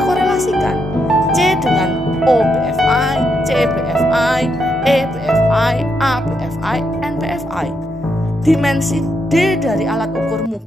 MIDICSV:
0, 0, Header, 1, 2, 480
1, 0, Start_track
1, 0, Tempo, 747198
1, 361, Time_signature, 12, 3, 24, 8
1, 1804, Tempo, 772201
1, 2284, Tempo, 826446
1, 2764, Tempo, 914634
1, 4204, Tempo, 864553
1, 6040, End_track
2, 0, Start_track
2, 0, Title_t, "Grand piano"
2, 0, Program_c, 0, 0
2, 0, Control_c, 0, 64, 127
2, 0, Note_on_c, 0, 35, 73
2, 0, Note_on_c, 0, 50, 52
2, 0, Note_on_c, 0, 59, 53
2, 0, Note_on_c, 0, 66, 56
2, 0, Note_on_c, 0, 79, 89
2, 0, Note_on_c, 0, 81, 89
2, 100, Note_off_c, 0, 50, 0
2, 101, Note_on_c, 0, 78, 91
2, 102, Note_off_c, 0, 59, 0
2, 103, Note_off_c, 0, 66, 0
2, 115, Note_off_c, 0, 79, 0
2, 124, Note_on_c, 0, 50, 46
2, 126, Note_on_c, 0, 66, 55
2, 127, Note_on_c, 0, 59, 49
2, 338, Note_off_c, 0, 50, 0
2, 339, Note_off_c, 0, 59, 0
2, 339, Note_off_c, 0, 66, 0
2, 341, Note_on_c, 0, 79, 93
2, 350, Note_off_c, 0, 78, 0
2, 360, Note_on_c, 0, 31, 68
2, 372, Control_c, 0, 64, 0
2, 373, Note_off_c, 0, 35, 0
2, 373, Note_off_c, 0, 81, 0
2, 461, Control_c, 0, 64, 127
2, 594, Note_off_c, 0, 31, 0
2, 604, Note_on_c, 0, 52, 50
2, 606, Note_on_c, 0, 59, 47
2, 613, Note_on_c, 0, 64, 53
2, 706, Note_on_c, 0, 81, 89
2, 712, Note_off_c, 0, 79, 0
2, 819, Note_off_c, 0, 52, 0
2, 819, Note_off_c, 0, 59, 0
2, 823, Note_off_c, 0, 64, 0
2, 829, Note_on_c, 0, 79, 85
2, 833, Note_off_c, 0, 81, 0
2, 851, Note_on_c, 0, 52, 43
2, 851, Note_on_c, 0, 59, 46
2, 855, Note_on_c, 0, 64, 49
2, 1061, Note_off_c, 0, 52, 0
2, 1061, Note_off_c, 0, 59, 0
2, 1063, Note_off_c, 0, 64, 0
2, 1067, Note_on_c, 0, 78, 96
2, 1073, Note_off_c, 0, 79, 0
2, 1087, Note_on_c, 0, 52, 49
2, 1092, Note_on_c, 0, 59, 49
2, 1093, Note_on_c, 0, 64, 55
2, 1299, Note_off_c, 0, 52, 0
2, 1301, Note_off_c, 0, 59, 0
2, 1302, Note_off_c, 0, 64, 0
2, 1323, Note_on_c, 0, 52, 50
2, 1327, Note_on_c, 0, 59, 48
2, 1329, Note_on_c, 0, 64, 51
2, 1426, Note_on_c, 0, 76, 77
2, 1434, Note_off_c, 0, 78, 0
2, 1540, Note_off_c, 0, 52, 0
2, 1541, Note_off_c, 0, 59, 0
2, 1543, Note_off_c, 0, 64, 0
2, 1543, Note_on_c, 0, 79, 78
2, 1555, Note_off_c, 0, 76, 0
2, 1563, Note_on_c, 0, 52, 43
2, 1565, Note_on_c, 0, 59, 45
2, 1569, Note_on_c, 0, 64, 52
2, 1781, Note_off_c, 0, 52, 0
2, 1782, Note_off_c, 0, 59, 0
2, 1784, Note_off_c, 0, 64, 0
2, 1790, Note_on_c, 0, 78, 101
2, 1795, Note_off_c, 0, 79, 0
2, 1811, Note_on_c, 0, 31, 61
2, 1815, Control_c, 0, 64, 0
2, 1932, Control_c, 0, 64, 127
2, 2021, Note_on_c, 0, 76, 72
2, 2034, Note_off_c, 0, 78, 0
2, 2037, Note_off_c, 0, 31, 0
2, 2040, Note_on_c, 0, 52, 44
2, 2046, Note_on_c, 0, 59, 45
2, 2047, Note_on_c, 0, 64, 50
2, 2259, Note_off_c, 0, 52, 0
2, 2260, Note_on_c, 0, 74, 83
2, 2262, Note_off_c, 0, 59, 0
2, 2263, Note_off_c, 0, 64, 0
2, 2274, Note_off_c, 0, 76, 0
2, 2284, Note_on_c, 0, 52, 44
2, 2285, Note_on_c, 0, 59, 45
2, 2288, Note_on_c, 0, 64, 51
2, 2496, Note_off_c, 0, 52, 0
2, 2496, Note_off_c, 0, 59, 0
2, 2497, Note_off_c, 0, 64, 0
2, 2499, Note_on_c, 0, 76, 89
2, 2508, Note_off_c, 0, 74, 0
2, 2520, Note_on_c, 0, 52, 43
2, 2522, Note_on_c, 0, 59, 46
2, 2527, Note_on_c, 0, 64, 51
2, 2741, Note_off_c, 0, 52, 0
2, 2742, Note_off_c, 0, 59, 0
2, 2745, Note_off_c, 0, 64, 0
2, 2765, Note_on_c, 0, 52, 49
2, 2770, Note_on_c, 0, 59, 45
2, 2771, Note_on_c, 0, 64, 45
2, 2866, Note_on_c, 0, 78, 81
2, 2870, Note_off_c, 0, 76, 0
2, 2975, Note_off_c, 0, 52, 0
2, 2977, Note_off_c, 0, 59, 0
2, 2978, Note_off_c, 0, 64, 0
2, 2983, Note_on_c, 0, 79, 80
2, 2989, Note_off_c, 0, 78, 0
2, 3002, Note_on_c, 0, 52, 44
2, 3006, Note_on_c, 0, 59, 37
2, 3006, Note_on_c, 0, 64, 46
2, 3217, Note_off_c, 0, 52, 0
2, 3219, Note_off_c, 0, 59, 0
2, 3219, Note_off_c, 0, 64, 0
2, 3226, Note_on_c, 0, 76, 90
2, 3229, Note_off_c, 0, 79, 0
2, 3243, Note_on_c, 0, 33, 69
2, 3245, Control_c, 0, 64, 0
2, 3337, Control_c, 0, 64, 127
2, 3477, Note_off_c, 0, 33, 0
2, 3490, Note_on_c, 0, 52, 43
2, 3491, Note_on_c, 0, 62, 46
2, 3493, Note_on_c, 0, 64, 52
2, 3711, Note_off_c, 0, 52, 0
2, 3711, Note_off_c, 0, 62, 0
2, 3712, Note_off_c, 0, 64, 0
2, 3732, Note_on_c, 0, 52, 42
2, 3736, Note_on_c, 0, 62, 43
2, 3737, Note_on_c, 0, 64, 40
2, 3951, Note_off_c, 0, 52, 0
2, 3952, Note_off_c, 0, 62, 0
2, 3953, Note_off_c, 0, 64, 0
2, 3979, Note_on_c, 0, 52, 48
2, 3982, Note_on_c, 0, 62, 47
2, 3984, Note_on_c, 0, 64, 51
2, 4188, Note_off_c, 0, 52, 0
2, 4190, Note_off_c, 0, 62, 0
2, 4191, Note_off_c, 0, 64, 0
2, 4214, Note_on_c, 0, 52, 43
2, 4218, Note_on_c, 0, 62, 44
2, 4219, Note_on_c, 0, 64, 45
2, 4429, Note_off_c, 0, 52, 0
2, 4431, Note_off_c, 0, 62, 0
2, 4432, Note_off_c, 0, 64, 0
2, 4460, Note_on_c, 0, 52, 39
2, 4462, Note_on_c, 0, 62, 42
2, 4465, Note_on_c, 0, 64, 45
2, 4668, Note_off_c, 0, 52, 0
2, 4669, Note_off_c, 0, 62, 0
2, 4671, Note_off_c, 0, 64, 0
2, 4694, Control_c, 0, 64, 0
2, 4695, Note_on_c, 0, 33, 64
2, 4798, Control_c, 0, 64, 127
2, 4922, Note_off_c, 0, 33, 0
2, 4938, Note_on_c, 0, 52, 43
2, 4938, Note_on_c, 0, 61, 41
2, 4941, Note_on_c, 0, 64, 46
2, 5151, Note_off_c, 0, 52, 0
2, 5151, Note_off_c, 0, 61, 0
2, 5152, Note_off_c, 0, 64, 0
2, 5177, Note_on_c, 0, 61, 41
2, 5178, Note_on_c, 0, 52, 40
2, 5181, Note_on_c, 0, 64, 43
2, 5385, Note_off_c, 0, 61, 0
2, 5386, Note_off_c, 0, 52, 0
2, 5388, Note_off_c, 0, 64, 0
2, 5398, Note_off_c, 0, 76, 0
2, 5405, Note_on_c, 0, 52, 44
2, 5406, Note_on_c, 0, 61, 42
2, 5410, Note_on_c, 0, 64, 53
2, 5619, Note_off_c, 0, 52, 0
2, 5619, Note_off_c, 0, 61, 0
2, 5621, Note_off_c, 0, 64, 0
2, 5644, Note_on_c, 0, 52, 43
2, 5644, Note_on_c, 0, 61, 43
2, 5646, Note_on_c, 0, 64, 45
2, 5865, Note_off_c, 0, 52, 0
2, 5865, Note_off_c, 0, 61, 0
2, 5866, Note_off_c, 0, 64, 0
2, 5870, Note_on_c, 0, 73, 77
2, 5888, Note_on_c, 0, 52, 40
2, 5890, Note_on_c, 0, 61, 39
2, 5892, Note_on_c, 0, 64, 45
2, 6040, Note_off_c, 0, 52, 0
2, 6040, Note_off_c, 0, 61, 0
2, 6040, Note_off_c, 0, 64, 0
2, 6040, Note_off_c, 0, 73, 0
2, 6040, End_track
0, 0, End_of_file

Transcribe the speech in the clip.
korelasikan. C dengan O BFI, C BFI, E BFI, A BFI, N BFI. Dimensi D dari alat ukurmu